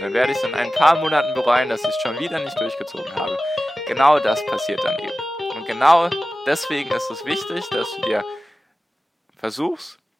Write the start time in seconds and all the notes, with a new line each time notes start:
0.05 G4
0.24 G#4
0.35 C5
0.45 A#4
0.55 G#4
0.65 C5
0.76 D#5
0.85 C5
0.95 D#5
1.05 G5
1.14 D#5
1.36 C5
1.56 A#4
1.65 G#4
1.84 D#5
2.05 A#4
2.17 C#5
2.26 F5
2.38 C#5
2.46 F5
2.57 D#5
2.66 C#5
2.88 A#4
2.97 C5
3.07 C#5
3.17 A#4
3.27 C#5
3.39 D#5
3.58 C#5
3.68 F5
3.77 A#4
3.87 C5
3.97 A#4
4.17 C#5
4.28 D#5
4.37 G#4
4.48 C5
4.59 D#5
4.78 C5
4.87 D#5
4.98 G#4
5.08 C5
5.19 A#4
5.39 G4
5.50 A#4
5.61 G4
5.71 G#4
5.90 A#4
6.02 G#4
6.12 G4
6.22 A#4
6.32 G#4
6.52 A#4
6.63 C5
6.71 G#4
6.81 G4
6.91 C5
7.11 A#4
7.21 G#4
7.30 G4
7.41 G#4
7.61 A#4
7.72 G4
7.83 A#4
7.92 G4
8.03 C5
8.12 G#4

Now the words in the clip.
Dann werde ich es in ein paar Monaten bereuen, dass ich es schon wieder nicht durchgezogen habe. Genau das passiert dann eben. Und genau deswegen ist es wichtig, dass du dir versuchst,